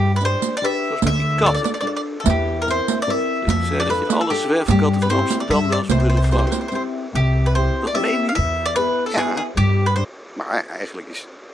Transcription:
0.00 0.33 G2 medium
0.00 0.21 G3 medium
0.00 0.11 G4 medium
0.16 0.23 B4 medium
0.21 0.53 D4 soft
0.21 0.54 G4 soft
0.21 0.54 D5 medium
0.21 riq soft
0.25 0.55 C5 medium
0.42 riq soft
0.57 0.63 D5 medium
0.62 0.94 D4 soft
0.62 0.94 G4 soft
0.62 0.95 B4 soft
0.62 1.01 E5 medium
1.02 1.56 D2 medium
1.02 1.41 D3 medium
1.02 riq soft
1.07 1.46 E5 medium
1.42 1.75 D4 soft
1.42 1.76 F4 soft
1.42 1.76 A4 soft
1.46 1.52 D5 medium
1.55 1.60 D5 medium
1.64 1.69 D5 medium
1.64 riq soft
1.74 1.77 D5 medium
1.81 2.16 D4 soft
1.81 2.17 F4 soft
1.81 2.17 A4 soft
1.81 1.84 D5 medium
1.87 1.91 D5 medium
1.97 2.00 D5 medium
2.20 2.64 E3 medium
2.20 2.26 A4 medium
2.26 2.79 E2 loud
2.26 riq medium
2.30 2.57 G4 medium
2.62 2.69 A#4 medium
2.66 2.99 C4 soft
2.66 2.99 E4 soft
2.66 2.99 A#4 soft
2.66 riq soft
2.71 2.98 C5 medium
2.88 riq soft
3.02 3.10 D5 medium
3.07 3.39 C4 soft
3.07 3.40 E4 soft
3.07 3.40 A#4 medium
3.07 3.49 E5 medium
3.47 3.99 F2 medium
3.47 3.86 F3 medium
3.47 3.77 E5 medium
3.47 riq medium
3.80 3.88 D5 medium
3.88 4.20 D4 soft
3.88 4.20 F4 soft
3.88 4.20 A4 medium
3.88 4.17 B4 medium
3.88 riq soft
4.10 riq medium
4.21 4.29 A4 medium
4.30 4.61 D4 soft
4.30 4.61 F4 soft
4.30 4.66 G4 medium
4.30 4.61 A4 medium
4.68 5.21 G2 medium
4.68 5.08 G3 medium
4.68 4.98 G4 medium
4.68 riq medium
5.02 5.09 B4 medium
5.09 5.42 C4 medium
5.09 5.42 E4 soft
5.09 5.43 G4 soft
5.09 5.40 C5 medium
5.09 riq soft
5.30 riq soft
5.40 5.49 D5 medium
5.49 5.75 G2 medium
5.49 5.89 G3 medium
5.49 5.72 E5 medium
5.72 5.77 D5 medium
5.89 6.43 C2 medium
5.89 6.30 C3 medium
5.89 5.98 C5 medium
5.89 riq medium
6.00 6.06 C5 medium
6.10 6.15 C5 medium
6.17 6.22 C5 medium
6.24 6.29 C5 medium
6.31 6.65 C4 soft
6.31 6.65 E4 soft
6.31 6.65 G4 medium
6.31 6.37 C5 soft
6.31 riq soft
6.39 6.44 C5 medium
6.47 6.51 C5 soft
6.52 6.58 C5 medium
6.52 riq soft
6.61 6.67 C5 soft
6.68 7.05 C4 soft
6.68 7.05 G4 soft
6.68 6.74 C5 medium
6.68 riq soft
6.73 7.06 E4 soft
6.73 6.82 C5 soft
7.13 7.68 C2 medium
7.13 7.53 C3 medium
7.13 7.47 G4 medium
7.46 7.55 B4 medium
7.55 7.87 C4 soft
7.55 7.88 E4 soft
7.55 7.89 G4 soft
7.55 7.84 C5 medium
7.87 7.95 D5 medium
7.95 8.28 C4 soft
7.95 8.28 E4 soft
7.95 8.28 G4 soft
7.95 8.27 E5 medium
8.29 8.35 F5 medium
8.35 8.90 E2 medium
8.35 8.75 E3 medium
8.35 8.64 E5 medium
8.66 8.75 D5 loud
8.76 9.09 B3 soft
8.76 9.09 E4 soft
8.76 9.09 G#4 soft
8.76 9.06 B4 loud
9.06 9.16 A4 medium
9.16 9.48 B3 soft
9.16 9.48 E4 soft
9.16 9.36 G#4 medium
9.16 9.49 G#4 soft
9.37 9.42 G#4 medium
9.56 10.05 G2 medium
9.56 9.95 G3 medium
9.56 9.86 G4 medium
9.86 9.95 B4 medium
9.96 10.05 D4 soft
9.96 10.05 G4 soft
9.96 10.05 C5 medium
9.96 10.05 D5 soft

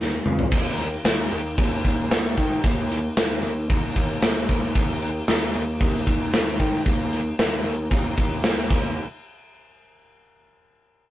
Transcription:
0.00 0.16 D#2 medium
0.00 snare medium
0.26 0.43 C#2 medium
0.26 mid tom medium
0.39 floor tom medium
0.52 0.94 D#2 loud
0.52 kick loud
0.52 crash loud
0.78 snare soft
0.78 crash medium
1.04 1.26 D#2 medium
1.04 snare loud
1.04 crash loud
1.31 1.53 D#2 medium
1.31 crash medium
1.58 1.79 D#2 medium
1.58 kick loud
1.58 crash medium
1.85 2.06 D#2 loud
1.85 kick medium
1.85 crash medium
2.10 2.32 D#2 loud
2.10 snare loud
2.10 crash loud
2.37 2.59 D#3 medium
2.37 kick medium
2.37 crash medium
2.64 3.07 D#2 loud
2.64 kick loud
2.64 crash medium
2.90 snare soft
2.90 crash medium
3.17 3.38 D#2 medium
3.17 snare loud
3.17 crash medium
3.43 3.64 D#2 loud
3.43 crash medium
3.69 3.91 D#2 medium
3.69 kick loud
3.69 crash medium
3.96 4.17 D#2 medium
3.96 kick medium
3.96 crash medium
4.22 4.44 D#2 loud
4.22 snare loud
4.22 crash loud
4.49 4.70 D#2 medium
4.49 kick medium
4.49 crash medium
4.75 5.18 D#2 loud
4.75 kick loud
4.75 crash loud
5.02 crash medium
5.28 5.50 D#2 loud
5.28 snare loud
5.28 crash loud
5.54 5.76 D#2 loud
5.54 crash medium
5.80 6.02 D#2 loud
5.80 kick loud
5.80 crash loud
6.07 6.28 D#2 loud
6.07 kick loud
6.07 crash medium
6.33 6.55 D#2 medium
6.33 snare loud
6.33 crash medium
6.60 6.81 D#3 loud
6.60 kick medium
6.60 crash medium
6.86 7.28 D#2 loud
6.86 kick loud
6.86 crash medium
7.13 snare soft
7.13 crash medium
7.39 7.60 D#2 medium
7.39 snare loud
7.39 crash medium
7.64 7.86 D#2 medium
7.64 crash medium
7.91 8.13 D#2 loud
7.91 kick loud
7.91 crash medium
8.18 8.39 D#2 loud
8.18 kick loud
8.18 crash medium
8.43 8.65 D#2 medium
8.43 snare loud
8.43 crash medium
8.70 8.95 D#2 loud
8.70 kick loud
8.70 crash loud

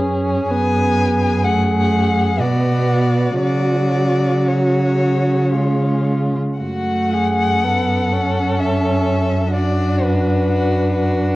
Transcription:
0.00 0.47 F#2 soft
0.00 0.52 C#4 soft
0.00 0.50 G#4 soft
0.50 2.41 F#2 soft
0.50 1.45 B3 soft
0.50 2.42 G#4 soft
0.50 1.46 G#5 medium
1.44 2.39 A3 soft
1.44 2.41 F#5 medium
2.39 3.41 B2 soft
2.39 3.39 B3 soft
2.39 3.42 F#4 soft
2.39 3.41 D5 soft
3.41 6.36 C#3 soft
3.41 5.56 F#3 soft
3.41 5.51 F#4 soft
3.41 4.50 D5 medium
4.48 6.08 C#5 soft
5.54 6.40 G#3 soft
5.54 6.38 F4 soft
6.59 11.35 F#2 soft
6.59 7.65 A3 soft
6.59 7.15 F#4 soft
6.59 8.62 F#5 medium
7.13 7.65 G#4 soft
7.63 8.14 B3 soft
7.63 9.54 A4 soft
8.13 9.54 C#4 soft
8.60 9.55 E5 soft
9.55 11.35 D4 soft
9.55 10.48 F#4 soft
9.55 10.05 D5 soft
10.03 11.35 B4 soft
10.51 10.95 F#4 soft
10.96 11.35 F#4 soft

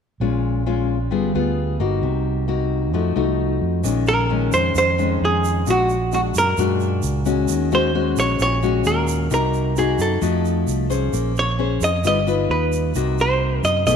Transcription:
0.20 1.12 A#1 medium
0.20 1.09 A#2 soft
0.20 0.63 G#3 soft
0.20 0.62 C#4 soft
0.20 0.63 F4 medium
0.66 0.97 G#3 soft
0.66 0.97 C#4 medium
0.66 0.97 F4 medium
1.11 1.33 G1 medium
1.11 2.00 G3 soft
1.11 1.30 B3 soft
1.11 1.30 F4 medium
1.11 1.31 G#4 medium
1.34 1.77 D2 medium
1.34 1.76 B3 medium
1.34 1.77 F4 medium
1.34 1.77 G#4 medium
1.80 2.01 G1 medium
1.80 2.44 A#3 medium
1.80 2.45 D#4 medium
1.80 2.45 F#4 medium
2.02 2.93 C2 medium
2.02 2.91 C3 soft
2.48 2.92 A#3 medium
2.48 2.92 D#4 medium
2.48 2.92 F#4 medium
2.93 3.14 F2 medium
2.93 3.82 F3 soft
2.93 3.13 A3 medium
2.93 3.13 D#4 soft
2.93 3.13 F#4 medium
3.16 3.58 C2 medium
3.16 3.80 A3 medium
3.16 3.81 D#4 medium
3.16 3.81 F#4 medium
3.62 3.83 F2 medium
3.83 4.49 A#1 medium
3.83 4.73 A#2 medium
3.83 4.26 D#3 medium
3.83 4.26 G#3 soft
3.83 4.27 C#4 medium
3.83 shaker medium
4.06 4.53 A#4 medium
4.06 shaker soft
4.30 4.94 D#3 medium
4.30 4.95 G#3 medium
4.30 4.95 C#4 medium
4.52 4.74 F2 medium
4.52 4.74 C5 medium
4.52 shaker medium
4.75 5.17 F2 medium
4.75 5.64 F2 medium
4.75 5.23 C5 loud
4.75 shaker medium
4.98 5.63 D#3 medium
4.98 5.63 G#3 medium
4.98 5.63 C#4 medium
4.98 shaker soft
5.21 5.63 F2 medium
5.25 5.70 G#4 medium
5.44 shaker medium
5.67 6.31 A#1 medium
5.67 6.55 A#2 soft
5.67 5.96 G#3 soft
5.67 5.96 D4 soft
5.67 5.96 F#4 medium
5.67 6.13 F#4 medium
5.67 shaker medium
5.89 shaker soft
6.12 6.54 G#3 medium
6.12 6.54 D4 soft
6.12 6.54 F#4 medium
6.12 6.20 F#4 medium
6.12 shaker soft
6.35 6.56 F#2 medium
6.35 7.23 A#4 medium
6.35 shaker medium
6.57 7.00 F#2 medium
6.57 7.46 A#2 medium
6.57 7.22 G#3 medium
6.57 7.22 D4 medium
6.57 7.23 F#4 medium
6.57 shaker medium
6.80 shaker soft
7.03 7.45 C#2 medium
7.03 shaker medium
7.25 7.71 G#3 medium
7.25 7.71 C#4 medium
7.25 7.71 F#4 medium
7.25 shaker medium
7.48 8.13 D#2 medium
7.48 8.37 D#3 medium
7.48 shaker medium
7.71 7.91 G#3 medium
7.71 7.91 C#4 medium
7.71 7.91 F#4 medium
7.71 8.19 C5 medium
7.71 shaker soft
7.95 8.59 G#3 medium
7.95 8.59 C#4 medium
7.95 8.59 F#4 medium
8.17 8.38 A#1 medium
8.17 8.41 C#5 medium
8.17 shaker medium
8.39 8.81 A#1 medium
8.39 9.28 A#2 medium
8.39 8.86 C#5 loud
8.39 shaker medium
8.63 9.27 G#3 medium
8.63 9.27 C#4 medium
8.63 9.27 F#4 medium
8.63 shaker soft
8.85 9.27 D#2 medium
8.85 9.33 A#4 medium
8.85 shaker medium
9.08 shaker medium
9.31 9.95 C2 medium
9.31 10.19 C3 medium
9.31 9.72 A#3 medium
9.31 9.73 D#4 medium
9.31 9.73 F#4 medium
9.31 9.78 A#4 medium
9.31 shaker medium
9.54 shaker soft
9.76 10.18 A#3 medium
9.76 10.19 D#4 medium
9.76 10.19 F#4 medium
9.76 10.01 G#4 medium
9.76 shaker medium
9.98 10.20 F#2 medium
9.98 10.87 A4 medium
9.98 shaker medium
10.22 10.64 F2 medium
10.22 11.10 F3 medium
10.22 10.86 A3 medium
10.22 10.86 D#4 medium
10.22 10.86 F#4 medium
10.22 shaker medium
10.45 shaker soft
10.67 11.10 C2 medium
10.67 shaker medium
10.90 11.32 C#4 medium
10.90 11.32 G#4 medium
10.90 11.32 C5 medium
10.90 shaker medium
11.13 11.77 A#1 medium
11.13 12.02 A#3 soft
11.13 shaker medium
11.36 11.84 C#5 medium
11.36 shaker soft
11.59 11.89 C#4 medium
11.59 11.89 G#4 medium
11.59 11.90 C5 medium
11.81 12.02 F2 medium
11.81 12.06 D#5 medium
11.81 shaker medium
12.04 12.46 G1 medium
12.04 12.93 G3 medium
12.04 12.17 D#4 medium
12.04 12.18 F4 medium
12.04 12.18 B4 medium
12.04 12.51 D#5 medium
12.04 shaker medium
12.27 12.91 D#4 medium
12.27 12.92 F4 medium
12.27 12.92 B4 medium
12.27 shaker soft
12.49 12.91 D#2 medium
12.49 12.93 B4 medium
12.73 shaker medium
12.95 13.59 C2 medium
12.95 13.84 C3 medium
12.95 13.83 A#3 soft
12.95 13.83 D#4 soft
12.95 13.83 F#4 medium
12.95 shaker medium
13.18 13.64 C5 medium
13.18 shaker soft
13.63 13.84 F#2 medium
13.63 13.86 D#5 medium
13.63 shaker medium
13.86 13.96 B1 medium
13.86 13.96 B2 medium
13.86 13.96 A3 medium
13.86 13.96 D#4 medium
13.86 13.96 G#4 medium
13.86 13.96 D#5 medium
13.86 shaker medium

